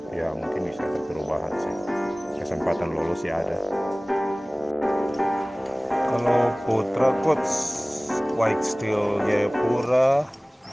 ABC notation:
X:1
M:3/4
L:1/8
Q:"Swing" 1/4=164
K:Gm
V:1 name="Upright piano"
z2 [A,CD^F] z [A,CDF] z | z2 [G,B,DF] z [G,B,DF] z | z2 [G,B,DF] z [G,B,DF] z | z2 [G,B,DG] z [G,B,DG] z |
z2 [G,B,DG] z [G,B,DG] z | z2 [B,CEG] z [B,CEG] z | z2 [B,CEG] z [B,CEG] z | z2 [A,CD^F] z [A,CDF] z |
z2 [A,CD^F] z [A,CDF] z |]
V:2 name="Tuba" clef=bass
A,,,6 | G,,,6 | D,,6 | G,,,4- G,,, z |
D,,6 | C,,6 | G,,6 | D,,4- D,, z |
A,,,6 |]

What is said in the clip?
ya mungkin bisa ada perubahan sih. Kesempatan lolos ya ada. Kalau putra coach White Steel Jayapura